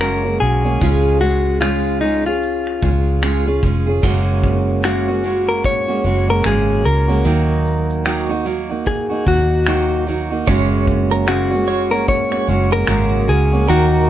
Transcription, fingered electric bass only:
0, 0, Header, 1, 2, 480
1, 0, Start_track
1, 0, Key_signature, 6, "major"
1, 0, Tempo, 804290
1, 486, Time_signature, 4, 2, 24, 8
1, 8409, End_track
2, 0, Start_track
2, 0, Title_t, "Fingered electric bass"
2, 0, Program_c, 0, 33
2, 0, Note_on_c, 0, 30, 90
2, 221, Note_off_c, 0, 30, 0
2, 249, Note_on_c, 0, 35, 80
2, 468, Note_off_c, 0, 35, 0
2, 486, Note_on_c, 0, 37, 84
2, 1663, Note_off_c, 0, 37, 0
2, 1685, Note_on_c, 0, 37, 81
2, 2143, Note_off_c, 0, 37, 0
2, 2166, Note_on_c, 0, 29, 69
2, 2387, Note_off_c, 0, 29, 0
2, 2406, Note_on_c, 0, 30, 86
2, 3584, Note_off_c, 0, 30, 0
2, 3607, Note_on_c, 0, 30, 83
2, 3828, Note_off_c, 0, 30, 0
2, 3851, Note_on_c, 0, 32, 77
2, 4071, Note_off_c, 0, 32, 0
2, 4091, Note_on_c, 0, 37, 73
2, 4311, Note_off_c, 0, 37, 0
2, 4327, Note_on_c, 0, 39, 84
2, 5505, Note_off_c, 0, 39, 0
2, 5531, Note_on_c, 0, 39, 86
2, 6226, Note_off_c, 0, 39, 0
2, 6250, Note_on_c, 0, 30, 98
2, 7426, Note_off_c, 0, 30, 0
2, 7450, Note_on_c, 0, 30, 92
2, 7671, Note_off_c, 0, 30, 0
2, 7688, Note_on_c, 0, 32, 85
2, 7910, Note_off_c, 0, 32, 0
2, 7930, Note_on_c, 0, 37, 87
2, 8150, Note_off_c, 0, 37, 0
2, 8171, Note_on_c, 0, 39, 92
2, 8409, Note_off_c, 0, 39, 0
2, 8409, End_track
0, 0, End_of_file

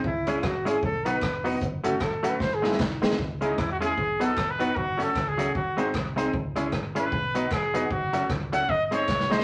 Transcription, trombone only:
0, 0, Header, 1, 2, 480
1, 0, Start_track
1, 0, Key_signature, 4, "minor"
1, 0, Tempo, 393185
1, 55, Time_signature, 4, 2, 24, 8
1, 11515, End_track
2, 0, Start_track
2, 0, Title_t, "Trombone"
2, 0, Program_c, 0, 57
2, 71, Note_on_c, 0, 64, 101
2, 549, Note_on_c, 0, 66, 101
2, 567, Note_off_c, 0, 64, 0
2, 820, Note_off_c, 0, 66, 0
2, 835, Note_on_c, 0, 68, 97
2, 1012, Note_off_c, 0, 68, 0
2, 1041, Note_on_c, 0, 69, 107
2, 1312, Note_on_c, 0, 71, 107
2, 1330, Note_off_c, 0, 69, 0
2, 1782, Note_off_c, 0, 71, 0
2, 2268, Note_on_c, 0, 66, 92
2, 2474, Note_on_c, 0, 69, 92
2, 2493, Note_off_c, 0, 66, 0
2, 2796, Note_on_c, 0, 71, 102
2, 2814, Note_off_c, 0, 69, 0
2, 2953, Note_on_c, 0, 72, 110
2, 2971, Note_off_c, 0, 71, 0
2, 3107, Note_on_c, 0, 68, 100
2, 3125, Note_off_c, 0, 72, 0
2, 3271, Note_on_c, 0, 64, 90
2, 3290, Note_off_c, 0, 68, 0
2, 3435, Note_on_c, 0, 63, 80
2, 3453, Note_off_c, 0, 64, 0
2, 3703, Note_off_c, 0, 63, 0
2, 11515, End_track
0, 0, End_of_file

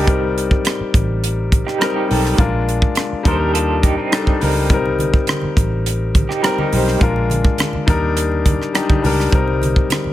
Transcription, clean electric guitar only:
0, 0, Header, 1, 2, 480
1, 0, Start_track
1, 0, Tempo, 578035
1, 61, Time_signature, 4, 2, 24, 8
1, 8409, End_track
2, 0, Start_track
2, 0, Title_t, "Clean electric guitar"
2, 0, Program_c, 0, 27
2, 0, Note_on_c, 0, 63, 58
2, 0, Note_on_c, 0, 67, 59
2, 167, Note_off_c, 0, 67, 0
2, 169, Note_off_c, 0, 63, 0
2, 1382, Note_on_c, 0, 63, 48
2, 1384, Note_on_c, 0, 67, 48
2, 1495, Note_off_c, 0, 67, 0
2, 1497, Note_off_c, 0, 63, 0
2, 1501, Note_on_c, 0, 70, 70
2, 1507, Note_on_c, 0, 67, 57
2, 1613, Note_off_c, 0, 67, 0
2, 1615, Note_off_c, 0, 70, 0
2, 1623, Note_on_c, 0, 67, 65
2, 1629, Note_on_c, 0, 63, 47
2, 1964, Note_off_c, 0, 67, 0
2, 1968, Note_off_c, 0, 63, 0
2, 2708, Note_on_c, 0, 72, 51
2, 2713, Note_on_c, 0, 69, 48
2, 2819, Note_off_c, 0, 72, 0
2, 2822, Note_off_c, 0, 69, 0
2, 2822, Note_on_c, 0, 70, 71
2, 2826, Note_on_c, 0, 67, 53
2, 2933, Note_off_c, 0, 70, 0
2, 2937, Note_on_c, 0, 69, 67
2, 2938, Note_off_c, 0, 67, 0
2, 2943, Note_on_c, 0, 65, 65
2, 3167, Note_off_c, 0, 69, 0
2, 3170, Note_off_c, 0, 65, 0
2, 3175, Note_on_c, 0, 67, 68
2, 3182, Note_on_c, 0, 63, 55
2, 3292, Note_off_c, 0, 63, 0
2, 3292, Note_off_c, 0, 67, 0
2, 3302, Note_on_c, 0, 63, 59
2, 3307, Note_on_c, 0, 60, 48
2, 3872, Note_off_c, 0, 63, 0
2, 3875, Note_off_c, 0, 60, 0
2, 5223, Note_on_c, 0, 67, 65
2, 5229, Note_on_c, 0, 63, 54
2, 5335, Note_off_c, 0, 67, 0
2, 5339, Note_on_c, 0, 70, 71
2, 5340, Note_off_c, 0, 63, 0
2, 5345, Note_on_c, 0, 67, 62
2, 5455, Note_off_c, 0, 70, 0
2, 5458, Note_off_c, 0, 67, 0
2, 5469, Note_on_c, 0, 67, 54
2, 5474, Note_on_c, 0, 63, 50
2, 5808, Note_off_c, 0, 67, 0
2, 5811, Note_off_c, 0, 63, 0
2, 8409, End_track
0, 0, End_of_file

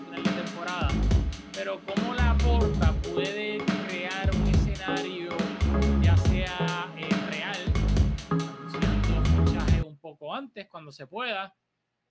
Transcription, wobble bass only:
0, 0, Header, 1, 2, 480
1, 0, Start_track
1, 0, Key_signature, 4, "minor"
1, 0, Tempo, 428571
1, 1242, Time_signature, 4, 2, 24, 8
1, 11005, End_track
2, 0, Start_track
2, 0, Title_t, "Wobble bass"
2, 0, Program_c, 0, 39
2, 1002, Note_on_c, 0, 32, 82
2, 1227, Note_off_c, 0, 32, 0
2, 1243, Note_on_c, 0, 37, 99
2, 1377, Note_off_c, 0, 37, 0
2, 2440, Note_on_c, 0, 37, 104
2, 2909, Note_off_c, 0, 37, 0
2, 2922, Note_on_c, 0, 32, 101
2, 3067, Note_on_c, 0, 37, 92
2, 3084, Note_off_c, 0, 32, 0
2, 3153, Note_off_c, 0, 37, 0
2, 3162, Note_on_c, 0, 37, 98
2, 3297, Note_off_c, 0, 37, 0
2, 4839, Note_on_c, 0, 32, 80
2, 5066, Note_off_c, 0, 32, 0
2, 5081, Note_on_c, 0, 37, 101
2, 5217, Note_off_c, 0, 37, 0
2, 6278, Note_on_c, 0, 37, 101
2, 6748, Note_off_c, 0, 37, 0
2, 6761, Note_on_c, 0, 42, 101
2, 6897, Note_off_c, 0, 42, 0
2, 7001, Note_on_c, 0, 37, 99
2, 7137, Note_off_c, 0, 37, 0
2, 8682, Note_on_c, 0, 32, 83
2, 8907, Note_off_c, 0, 32, 0
2, 8921, Note_on_c, 0, 37, 97
2, 9057, Note_off_c, 0, 37, 0
2, 9880, Note_on_c, 0, 32, 79
2, 10361, Note_on_c, 0, 40, 92
2, 10377, Note_off_c, 0, 32, 0
2, 10586, Note_off_c, 0, 40, 0
2, 10600, Note_on_c, 0, 32, 84
2, 10826, Note_off_c, 0, 32, 0
2, 10841, Note_on_c, 0, 37, 101
2, 10977, Note_off_c, 0, 37, 0
2, 11005, End_track
0, 0, End_of_file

